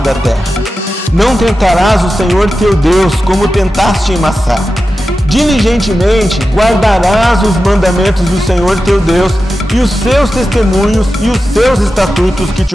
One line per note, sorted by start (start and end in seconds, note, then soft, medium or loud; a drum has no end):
0.00 1.06 G3 medium
0.00 1.09 G4 medium
0.05 0.11 G1 loud
0.05 0.10 G3 loud
0.05 0.12 G4 medium
0.05 open hi-hat loud
0.05 high woodblock medium
0.15 0.22 G1 medium
0.15 0.19 B3 loud
0.15 0.22 D5 loud
0.15 closed hi-hat soft
0.25 0.29 G3 medium
0.25 0.32 G4 medium
0.25 kick loud
0.25 closed hi-hat loud
0.25 reverse cymbal medium
0.25 high woodblock soft
0.35 0.42 D1 medium
0.35 0.41 G3 loud
0.35 0.42 G4 medium
0.35 closed hi-hat soft
0.46 0.52 G1 loud
0.46 0.49 G3 medium
0.46 open hi-hat loud
0.56 0.63 G1 medium
0.56 0.61 B3 medium
0.56 0.63 G4 medium
0.56 closed hi-hat soft
0.56 high woodblock medium
0.66 0.73 B4 loud
0.66 clap loud
0.66 closed hi-hat loud
0.77 0.79 G3 loud
0.77 0.83 G4 medium
0.77 closed hi-hat soft
0.77 high woodblock soft
0.87 0.92 G3 medium
0.87 0.94 G4 medium
0.87 open hi-hat loud
0.97 1.04 G4 medium
0.97 closed hi-hat soft
1.07 12.68 G3 medium
1.07 1.11 G3 medium
1.07 4.38 D4 medium
1.07 1.14 F#4 loud
1.07 kick loud
1.07 closed hi-hat loud
1.18 1.24 G1 medium
1.18 1.25 G3 medium
1.18 1.23 G3 medium
1.18 closed hi-hat soft
1.18 high woodblock soft
1.28 1.35 G1 loud
1.28 1.35 G3 medium
1.28 1.32 B3 loud
1.28 open hi-hat loud
1.38 1.45 G1 medium
1.38 1.42 G3 medium
1.38 1.45 G3 medium
1.38 closed hi-hat soft
1.49 1.54 G3 medium
1.49 1.55 F#4 medium
1.49 kick loud
1.49 clap loud
1.49 closed hi-hat loud
1.49 high woodblock medium
1.59 1.65 G1 medium
1.59 1.66 G3 medium
1.59 1.62 B3 loud
1.59 closed hi-hat soft
1.69 1.76 G1 loud
1.69 1.73 G3 medium
1.69 1.76 G3 medium
1.69 open hi-hat loud
1.69 high woodblock soft
1.79 1.86 G1 medium
1.79 1.85 G3 medium
1.79 1.86 F#4 loud
1.79 closed hi-hat soft
1.90 1.96 G3 medium
1.90 1.93 B3 loud
1.90 kick loud
1.90 closed hi-hat loud
2.00 2.07 D1 medium
2.00 2.07 G3 medium
2.00 2.04 G3 medium
2.00 closed hi-hat soft
2.00 high woodblock medium
2.10 2.17 D1 loud
2.10 2.16 G3 medium
2.10 open hi-hat loud
2.20 2.27 D1 medium
2.20 2.27 G3 medium
2.20 2.24 B3 loud
2.20 closed hi-hat soft
2.20 high woodblock soft
2.31 2.34 G3 medium
2.31 2.38 D4 loud
2.31 kick loud
2.31 clap loud
2.31 closed hi-hat loud
2.41 2.48 D1 medium
2.41 2.48 G3 medium
2.41 2.46 G3 medium
2.41 closed hi-hat soft
2.51 2.58 D1 loud
2.51 2.58 G3 medium
2.51 2.55 B3 loud
2.51 open hi-hat loud
2.51 high woodblock medium
2.62 2.68 D1 medium
2.62 2.68 G3 medium
2.62 2.65 G3 medium
2.62 closed hi-hat soft
2.72 2.77 G3 medium
2.72 2.79 G4 loud
2.72 kick loud
2.72 closed hi-hat loud
2.72 high woodblock soft
2.82 2.89 G1 medium
2.82 2.89 G3 medium
2.82 2.86 B3 loud
2.82 closed hi-hat soft
2.92 2.99 G1 loud
2.92 2.96 G3 medium
2.92 2.99 G3 medium
2.92 open hi-hat loud
3.03 3.09 G1 medium
3.03 3.09 G3 medium
3.03 3.08 G3 medium
3.03 closed hi-hat soft
3.03 high woodblock medium
3.13 3.17 B3 loud
3.13 3.20 G4 medium
3.13 kick loud
3.13 clap loud
3.13 closed hi-hat loud
3.23 3.30 G1 medium
3.23 3.27 G3 medium
3.23 3.30 G3 medium
3.23 closed hi-hat soft
3.23 high woodblock soft
3.33 3.40 G1 loud
3.33 3.39 G3 medium
3.33 3.40 G3 medium
3.33 open hi-hat loud
3.44 3.50 G1 medium
3.44 3.47 B3 loud
3.44 3.51 G4 loud
3.44 closed hi-hat soft
3.54 3.61 G3 medium
3.54 3.58 G3 medium
3.54 kick loud
3.54 closed hi-hat loud
3.54 high woodblock medium
3.64 3.71 D1 medium
3.64 3.70 G3 medium
3.64 3.71 G3 medium
3.64 closed hi-hat soft
3.75 3.81 D1 loud
3.75 3.78 B3 loud
3.75 open hi-hat loud
3.75 high woodblock soft
3.85 3.91 D1 medium
3.85 3.88 G3 medium
3.85 3.92 G3 medium
3.85 closed hi-hat soft
3.95 4.01 G3 medium
3.95 4.02 F#4 loud
3.95 kick loud
3.95 clap loud
3.95 closed hi-hat loud
4.05 4.12 G#1 medium
4.05 4.12 G3 medium
4.05 4.09 B3 loud
4.05 closed hi-hat soft
4.05 high woodblock medium
4.16 4.22 G#1 loud
4.16 4.19 G3 medium
4.16 4.22 G3 medium
4.16 open hi-hat loud
4.26 4.33 G#1 medium
4.26 4.31 G3 medium
4.26 4.33 G3 medium
4.26 closed hi-hat soft
4.26 high woodblock soft
4.36 4.40 B3 loud
4.36 7.67 F#4 medium
4.36 4.43 F#4 loud
4.36 kick loud
4.36 closed hi-hat loud
4.46 4.53 G1 medium
4.46 4.50 G3 medium
4.46 4.53 G3 medium
4.46 closed hi-hat soft
4.57 4.63 G1 loud
4.57 4.62 G3 medium
4.57 4.64 G3 medium
4.57 open hi-hat loud
4.57 high woodblock medium
4.67 4.74 G1 medium
4.67 4.74 G3 medium
4.67 4.71 B3 loud
4.67 closed hi-hat soft
4.77 4.81 G3 medium
4.77 4.84 F#4 medium
4.77 kick loud
4.77 clap loud
4.77 closed hi-hat medium
4.77 high woodblock soft
4.88 4.94 G1 medium
4.88 4.93 G3 medium
4.88 4.94 G3 medium
4.88 closed hi-hat soft
4.98 5.04 G1 loud
4.98 5.05 G3 medium
4.98 5.01 B3 loud
4.98 open hi-hat loud
5.08 5.15 G1 medium
5.08 5.12 G3 medium
5.08 5.15 F#4 loud
5.08 closed hi-hat soft
5.08 high woodblock medium
5.18 5.24 G3 medium
5.18 5.25 G3 medium
5.18 kick loud
5.18 closed hi-hat loud
5.29 5.35 D1 medium
5.29 5.36 G3 medium
5.29 5.32 B3 loud
5.29 closed hi-hat soft
5.29 high woodblock soft
5.39 5.46 D1 loud
5.39 5.42 G3 medium
5.39 open hi-hat loud
5.49 5.56 D1 medium
5.49 5.55 G3 medium
5.49 5.56 G3 medium
5.49 closed hi-hat soft
5.59 5.63 B3 loud
5.59 5.66 D4 loud
5.59 kick loud
5.59 clap loud
5.59 closed hi-hat medium
5.59 high woodblock medium
5.70 5.76 D1 medium
5.70 5.73 G3 medium
5.70 5.77 G3 medium
5.70 closed hi-hat soft
5.80 5.87 D1 loud
5.80 5.85 G3 medium
5.80 5.87 G3 medium
5.80 open hi-hat loud
5.80 high woodblock soft
5.90 5.97 D1 medium
5.90 5.97 G3 medium
5.90 5.94 B3 loud
5.90 closed hi-hat soft
6.01 6.04 G3 medium
6.01 6.07 G4 loud
6.01 kick loud
6.01 closed hi-hat medium
6.11 6.17 G1 medium
6.11 6.16 G3 medium
6.11 6.18 G3 medium
6.11 closed hi-hat soft
6.11 high woodblock medium
6.21 6.28 G1 loud
6.21 6.28 G3 medium
6.21 6.25 B3 loud
6.21 open hi-hat loud
6.31 6.38 G1 medium
6.31 6.35 G3 medium
6.31 6.38 G3 medium
6.31 closed hi-hat soft
6.31 high woodblock soft
6.42 6.47 G3 medium
6.42 6.49 G4 medium
6.42 kick loud
6.42 clap loud
6.42 closed hi-hat medium
6.52 6.59 G1 medium
6.52 6.59 G3 medium
6.52 6.56 B3 loud
6.52 closed hi-hat soft
6.62 6.69 G1 loud
6.62 6.66 G3 medium
6.62 6.69 G3 medium
6.62 open hi-hat loud
6.62 high woodblock medium
6.72 6.79 G1 medium
6.72 6.78 G3 medium
6.72 6.79 G4 loud
6.72 closed hi-hat soft
6.83 6.90 G3 medium
6.83 6.86 B3 loud
6.83 kick loud
6.83 closed hi-hat medium
6.83 high woodblock soft
6.93 7.00 D1 medium
6.93 6.97 G3 medium
6.93 7.00 G3 medium
6.93 closed hi-hat soft
7.03 7.10 D1 loud
7.03 open hi-hat loud
7.14 7.20 D1 medium
7.14 7.17 F#3 loud
7.14 7.20 G3 medium
7.14 high woodblock medium
7.24 7.29 G3 medium
7.24 7.31 D5 loud
7.24 kick loud
7.24 clap loud
7.24 closed hi-hat medium
7.34 7.41 G#1 medium
7.34 7.41 G3 medium
7.34 7.38 B3 loud
7.34 closed hi-hat soft
7.34 high woodblock soft
7.44 7.51 G#1 loud
7.44 7.51 G3 medium
7.44 7.48 G4 medium
7.44 open hi-hat loud
7.55 7.61 G#1 medium
7.55 7.58 G3 medium
7.55 7.62 G3 medium
7.55 closed hi-hat soft
7.65 7.70 G3 medium
7.65 10.96 D4 medium
7.65 7.72 F#4 loud
7.65 kick loud
7.65 closed hi-hat medium
7.65 ride medium
7.75 7.82 G1 medium
7.75 7.82 G3 medium
7.75 7.79 G#3 loud
7.75 closed hi-hat soft
7.75 high woodblock soft
7.85 7.92 G1 loud
7.85 7.92 G3 medium
7.85 7.89 G3 medium
7.85 open hi-hat loud
7.96 8.02 G1 medium
7.96 8.03 G3 medium
7.96 8.01 G3 medium
7.96 closed hi-hat soft
8.06 8.10 G#3 loud
8.06 8.13 F#4 loud
8.06 kick loud
8.06 clap loud
8.06 closed hi-hat medium
8.06 ride medium
8.06 high woodblock medium
8.16 8.23 G1 medium
8.16 8.23 G3 medium
8.16 8.20 G3 medium
8.16 closed hi-hat soft
8.27 8.33 G1 loud
8.27 8.33 G3 medium
8.27 8.32 G3 medium
8.27 open hi-hat loud
8.27 high woodblock soft
8.37 8.43 G1 medium
8.37 8.40 G#3 loud
8.37 8.44 F#4 loud
8.37 closed hi-hat soft
8.47 8.51 G3 medium
8.47 8.54 G3 medium
8.47 kick loud
8.47 closed hi-hat loud
8.47 ride medium
8.57 8.64 D1 medium
8.57 8.63 G3 medium
8.57 8.64 G3 medium
8.57 closed hi-hat soft
8.57 high woodblock medium
8.68 8.74 D1 loud
8.68 8.71 G#3 loud
8.68 open hi-hat loud
8.78 8.85 D1 medium
8.78 8.82 G3 medium
8.78 8.85 G3 medium
8.78 closed hi-hat soft
8.78 high woodblock soft
8.88 8.94 G3 medium
8.88 8.95 D4 loud
8.88 kick loud
8.88 clap loud
8.88 closed hi-hat medium
8.88 ride medium
8.98 9.05 D1 medium
8.98 9.05 G3 medium
8.98 9.02 G#3 loud
8.98 closed hi-hat soft
9.09 9.15 D1 loud
9.09 9.12 G3 medium
9.09 9.16 G3 medium
9.09 open hi-hat loud
9.09 high woodblock medium
9.19 9.26 D1 medium
9.19 9.24 G3 medium
9.19 9.26 G3 medium
9.19 closed hi-hat soft
9.29 9.33 G#3 loud
9.29 9.36 G4 loud
9.29 kick loud
9.29 closed hi-hat medium
9.29 ride medium
9.29 high woodblock soft
9.40 9.46 G1 medium
9.40 9.43 G3 medium
9.40 9.46 G3 medium
9.40 closed hi-hat soft
9.50 9.56 G1 loud
9.50 9.55 G3 medium
9.50 9.57 G3 medium
9.50 open hi-hat loud
9.60 9.67 G1 medium
9.60 9.67 G3 medium
9.60 9.64 G#3 loud
9.60 high woodblock medium
9.70 9.74 G3 medium
9.70 9.77 G4 medium
9.70 kick loud
9.70 clap loud
9.70 closed hi-hat loud
9.70 ride medium
9.81 9.87 G1 medium
9.81 9.86 G3 medium
9.81 9.88 G3 medium
9.81 closed hi-hat soft
9.81 high woodblock soft
9.91 9.98 G1 loud
9.91 9.98 G3 medium
9.91 9.95 G#3 loud
9.91 open hi-hat loud
10.01 10.08 G1 medium
10.01 10.05 G3 medium
10.01 10.08 G4 loud
10.01 closed hi-hat soft
10.11 10.18 G3 medium
10.11 10.17 G3 medium
10.11 kick loud
10.11 closed hi-hat loud
10.11 ride medium
10.11 high woodblock medium
10.22 10.28 D1 medium
10.22 10.29 G3 medium
10.22 10.25 G#3 loud
10.22 closed hi-hat soft
10.32 10.39 D1 loud
10.32 10.36 G3 medium
10.32 open hi-hat loud
10.32 high woodblock soft
10.42 10.49 D1 medium
10.42 10.48 G3 medium
10.42 10.49 G3 medium
10.42 closed hi-hat soft
10.53 10.56 G#3 loud
10.53 10.59 F#4 loud
10.53 kick loud
10.53 clap loud
10.53 closed hi-hat medium
10.53 ride medium
10.63 10.70 G#1 medium
10.63 10.66 G3 medium
10.63 10.70 G3 medium
10.63 closed hi-hat soft
10.63 high woodblock medium
10.73 10.80 G#1 loud
10.73 10.80 G3 medium
10.73 10.79 G3 medium
10.73 open hi-hat loud
10.83 10.90 G#1 medium
10.83 10.90 G3 medium
10.83 10.87 G#3 loud
10.83 closed hi-hat soft
10.83 high woodblock soft
10.94 10.97 G3 medium
10.94 12.68 G4 medium
10.94 11.01 C5 medium
10.94 kick loud
10.94 closed hi-hat loud
10.94 ride medium
11.04 11.11 G1 medium
11.04 11.09 G3 medium
11.04 11.11 D4 medium
11.04 closed hi-hat soft
11.14 11.21 G1 loud
11.14 11.18 G#3 loud
11.14 11.21 D4 medium
11.14 open hi-hat loud
11.14 high woodblock medium
11.25 11.31 G1 medium
11.25 11.28 G3 medium
11.25 11.31 D4 medium
11.25 closed hi-hat soft
11.35 11.40 G3 medium
11.35 11.42 C5 medium
11.35 kick loud
11.35 clap loud
11.35 closed hi-hat loud
11.35 ride medium
11.35 high woodblock soft
11.45 11.52 G1 medium
11.45 11.49 G#3 loud
11.45 11.52 D4 medium
11.45 closed hi-hat soft
11.55 11.62 G1 loud
11.55 11.59 G3 medium
11.55 11.62 D4 medium
11.55 open hi-hat loud
11.66 11.72 G1 medium
11.66 11.71 G3 medium
11.66 11.72 C5 loud
11.66 closed hi-hat soft
11.66 high woodblock medium
11.76 11.80 G#3 loud
11.76 11.83 D4 medium
11.76 kick loud
11.76 closed hi-hat loud
11.76 ride medium
11.86 11.93 D1 medium
11.86 11.90 G3 medium
11.86 11.93 D4 medium
11.86 closed hi-hat soft
11.86 high woodblock soft
11.96 12.03 D1 loud
11.96 12.02 G3 medium
11.96 open hi-hat loud
12.07 12.13 D1 medium
12.07 12.10 G#3 loud
12.07 12.14 D4 medium
12.07 closed hi-hat soft
12.17 12.21 G3 medium
12.17 12.24 B4 loud
12.17 kick loud
12.17 clap loud
12.17 closed hi-hat loud
12.17 ride medium
12.17 high woodblock medium
12.27 12.34 D1 medium
12.27 12.33 G3 medium
12.27 12.34 D4 medium
12.27 closed hi-hat soft
12.38 12.44 D1 loud
12.38 12.41 G#3 loud
12.38 12.44 D4 medium
12.38 open hi-hat loud
12.38 high woodblock soft
12.48 12.54 D1 loud
12.48 12.51 G3 medium
12.48 12.55 D4 medium
12.48 closed hi-hat soft
12.58 12.64 G3 medium
12.58 12.65 D5 medium
12.58 kick loud
12.58 closed hi-hat loud
12.58 ride medium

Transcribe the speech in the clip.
da terra. Não tentarás o Senhor teu Deus como tentaste em Massá. Diligentemente guardarás os mandamentos do Senhor teu Deus e os seus testemunhos e os seus estatutos que te